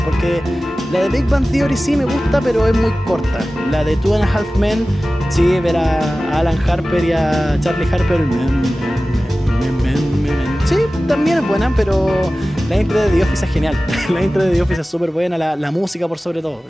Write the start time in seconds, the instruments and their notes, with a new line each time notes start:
0.12 picked electric bass D2, reed electric piano D3 A3, clean electric guitar G3 F4 A4 C5, kick, closed hi-hat, muted conga
0.29 muted clean electric guitar stroke
0.44 clean electric guitar F3, reed electric piano C4 E4 F4, muted clean electric guitar stroke, closed hi-hat, muted conga
0.61 reed electric piano E4 F4, clean electric guitar F4 A4 C5, muted picked electric bass stroke, closed hi-hat
0.77 reed electric piano D3 A3, clean electric guitar A3, muted clean electric guitar stroke, snare, closed hi-hat, high conga
0.94 reed electric piano C4 E4 F4, clean electric guitar F4 A4 C5, closed hi-hat
1.10 picked electric bass C2, reed electric piano E4 F4, muted clean electric guitar stroke, snare, closed hi-hat, low conga
1.27 clean electric guitar G3, muted clean electric guitar stroke, kick, snare, closed hi-hat
1.43 picked electric bass D2, reed electric piano E4 F4, muted clean electric guitar stroke, kick, closed hi-hat
1.60 reed electric piano D3 A3, clean electric guitar F3 F4 A4 D5
1.75 reed electric piano E4 F4, muted clean electric guitar stroke, closed hi-hat, low conga
1.93 picked electric bass D2, clean electric guitar G3, muted clean electric guitar stroke, snare, closed hi-hat
2.07 reed electric piano E4 F4, clean electric guitar F4 A4 C5, snare, closed hi-hat, high conga
2.25 picked electric bass D3, reed electric piano D3 A3, clean electric guitar A3, kick
2.40 reed electric piano E4 F4, muted clean electric guitar stroke, open hi-hat
2.58 picked electric bass F#1, clean electric guitar F3 F4 A4 C5, kick, closed hi-hat, high conga
2.73 picked electric bass G1, reed electric piano G2 D3, clean electric guitar G3 F4 A#4 C5, kick, closed hi-hat, muted conga
2.91 muted clean electric guitar stroke
3.05 clean electric guitar F3, reed electric piano A#3 C4 F4 A4, muted clean electric guitar stroke, closed hi-hat, muted conga
3.23 reed electric piano F4 A4, clean electric guitar F4 A#4 C5, muted picked electric bass stroke, kick, snare, closed hi-hat
3.38 reed electric piano G2 D3, clean electric guitar A#3, muted clean electric guitar stroke, snare, closed hi-hat, high conga
3.56 reed electric piano A#3 C4 F4 A4, clean electric guitar F4 A#4 C5
3.71 picked electric bass A#1, reed electric piano F4 A4, muted clean electric guitar stroke, closed hi-hat, low conga
3.89 clean electric guitar G3, muted clean electric guitar stroke, kick, snare, closed hi-hat
4.04 picked electric bass G1, reed electric piano F4 A4, muted clean electric guitar stroke, closed hi-hat, muted conga
4.21 reed electric piano G2 D3, clean electric guitar A#3 F4 A#4 D5, kick, closed hi-hat
4.37 reed electric piano F4 A4, muted clean electric guitar stroke, snare, closed hi-hat, low conga
4.55 picked electric bass A#1, clean electric guitar A#3, muted clean electric guitar stroke, kick, snare, closed hi-hat
4.69 reed electric piano F4 A4, muted clean electric guitar stroke, snare, closed hi-hat, high conga
4.87 picked electric bass G1, reed electric piano G2 D3, clean electric guitar G3, muted clean electric guitar stroke, snare, closed hi-hat
5.02 picked electric bass C2, reed electric piano F4 A4, clean electric guitar F4 A#4 D5, muted clean electric guitar stroke, closed hi-hat
5.20 picked electric bass C#2, clean electric guitar F3 F4 A#4 C5, closed hi-hat, high conga
5.35 picked electric bass D2, reed electric piano D3 A3, clean electric guitar G3 F4 A4 C5, kick, closed hi-hat, muted conga
5.52 muted clean electric guitar stroke, closed hi-hat
5.67 clean electric guitar F3, reed electric piano C4 E4 F4, muted clean electric guitar stroke, closed hi-hat, muted conga
5.84 reed electric piano E4 F4, clean electric guitar F4 A4 C5, muted picked electric bass stroke, kick, closed hi-hat
6.00 reed electric piano D3 A3, clean electric guitar A3, muted clean electric guitar stroke, snare, closed hi-hat, high conga
6.18 reed electric piano C4 E4 F4, clean electric guitar F4 A4 C5
6.33 picked electric bass C2, reed electric piano E4 F4, muted clean electric guitar stroke, snare, closed hi-hat, low conga
6.51 clean electric guitar G3, muted clean electric guitar stroke, kick, snare, closed hi-hat
6.65 picked electric bass D2, reed electric piano E4 F4, muted clean electric guitar stroke, kick, closed hi-hat
6.83 reed electric piano D3 A3, clean electric guitar A3 F4 A4 D5
6.99 reed electric piano E4 F4, muted clean electric guitar stroke, closed hi-hat, low conga
7.16 picked electric bass D2, clean electric guitar A3, muted clean electric guitar stroke, snare, closed hi-hat
7.31 reed electric piano E4 F4, muted clean electric guitar stroke, snare, closed hi-hat, high conga
7.49 reed electric piano D3 A3, picked electric bass D3, clean electric guitar G3, muted clean electric guitar stroke, kick, closed hi-hat
7.65 reed electric piano E4 F4, clean electric guitar F4 A4 D5, muted clean electric guitar stroke, closed hi-hat
7.82 picked electric bass F#1, clean electric guitar F3, kick, closed hi-hat, high conga
7.97 picked electric bass G1, reed electric piano G2 D3, clean electric guitar G3 F4 A#4 C5, kick, closed hi-hat, muted conga
8.14 muted clean electric guitar stroke, closed hi-hat
8.30 clean electric guitar F3, reed electric piano A#3 C4 F4 A4, muted clean electric guitar stroke, closed hi-hat, muted conga
8.47 reed electric piano F4 A4, clean electric guitar F4 A#4 C5, muted picked electric bass stroke, kick, closed hi-hat
8.62 reed electric piano G2 D3, clean electric guitar A#3, muted clean electric guitar stroke, snare, closed hi-hat, high conga
8.81 reed electric piano A#3 C4 F4 A4, clean electric guitar F4 A#4 C5, closed hi-hat
8.96 picked electric bass A#1, reed electric piano F4 A4, muted clean electric guitar stroke, closed hi-hat, low conga
9.13 clean electric guitar G3, muted clean electric guitar stroke, kick, snare, closed hi-hat
9.29 picked electric bass G1, reed electric piano F4 A4, muted clean electric guitar stroke, closed hi-hat
9.46 reed electric piano G2 D3, clean electric guitar A#3 F4 A#4 D5, kick, closed hi-hat
9.61 reed electric piano F4 A4, muted clean electric guitar stroke, snare, closed hi-hat, low conga
9.79 picked electric bass A#1, clean electric guitar A#3, muted clean electric guitar stroke, kick, snare, closed hi-hat
9.94 reed electric piano F4 A4, muted clean electric guitar stroke, snare, closed hi-hat, high conga
10.11 picked electric bass G1, reed electric piano G2 D3, clean electric guitar G3, muted clean electric guitar stroke, snare, closed hi-hat
10.27 picked electric bass C2, reed electric piano F4 A4, clean electric guitar F4 A#4 D5, muted clean electric guitar stroke, closed hi-hat
10.44 picked electric bass C#2, clean electric guitar F3 F4 A#4 C5, closed hi-hat, high conga
10.60 picked electric bass D2, reed electric piano D3, clean electric guitar G3 F4 A4 C5, kick, closed hi-hat, muted conga
10.79 muted clean electric guitar stroke, snare
10.93 reed electric piano F3 C4 E4, clean electric guitar F3, muted clean electric guitar stroke, closed hi-hat, muted conga
11.09 reed electric piano C4 E4, clean electric guitar F4 A4 C5, muted picked electric bass stroke, closed hi-hat
11.25 reed electric piano D3, clean electric guitar A3, muted clean electric guitar stroke, snare, closed hi-hat, high conga
11.42 reed electric piano F3 C4 E4, clean electric guitar F4 A4 C5
11.58 picked electric bass C2, reed electric piano C4 E4, muted clean electric guitar stroke, snare, closed hi-hat, low conga
11.75 clean electric guitar G3, muted clean electric guitar stroke, kick, snare, closed hi-hat
11.90 picked electric bass D2, reed electric piano C4 E4, muted clean electric guitar stroke, kick, closed hi-hat
12.07 reed electric piano D3, clean electric guitar A3 F4 A4 D5, closed hi-hat
12.22 reed electric piano C4 E4, muted clean electric guitar stroke, closed hi-hat, low conga
12.40 picked electric bass D2, clean electric guitar G3, muted clean electric guitar stroke, snare, closed hi-hat
12.55 picked electric bass A2, muted clean electric guitar stroke, snare, closed hi-hat, high conga
12.73 reed electric piano F3 C4 E4, clean electric guitar A3, muted clean electric guitar stroke, kick, closed hi-hat
12.88 reed electric piano D3, clean electric guitar F4 A4 D5, muted clean electric guitar stroke, open hi-hat
13.06 picked electric bass F2, reed electric piano F3 C4 E4, clean electric guitar F3 F4 A4 C5, kick, closed hi-hat, high conga
13.21 picked electric bass C2, reed electric piano C3, clean electric guitar C4 D#4 A#4 D5, kick, closed hi-hat, muted conga
13.39 reed electric piano A#3 D4, muted clean electric guitar stroke
13.54 reed electric piano D#3 A#3 D4, clean electric guitar G3, muted clean electric guitar stroke, kick, closed hi-hat, muted conga
13.72 clean electric guitar D#4 A#4 D5, muted picked electric bass stroke, kick, snare, closed hi-hat
13.87 reed electric piano A#3 D4, clean electric guitar A#3, muted clean electric guitar stroke, snare, closed hi-hat, high conga
14.05 reed electric piano C3, clean electric guitar D#4 A#4 D5, closed hi-hat
14.20 picked electric bass D2, reed electric piano A#3 D4, muted clean electric guitar stroke, closed hi-hat, low conga
14.39 clean electric guitar G3, muted clean electric guitar stroke, snare, closed hi-hat
14.53 picked electric bass C2, reed electric piano C3, muted clean electric guitar stroke, kick, closed hi-hat, muted conga
14.70 clean electric guitar A#3 D#4 A#4 D#5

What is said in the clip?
Porque la de Big Bang Theory sí me gusta, pero es muy corta. La de Two and a Half Men, sí, ver a Alan Harper y a Charlie Harper, sí, también es buena, pero la intro de The Office es genial. la intro de The Office es súper buena, la, música por sobre todo.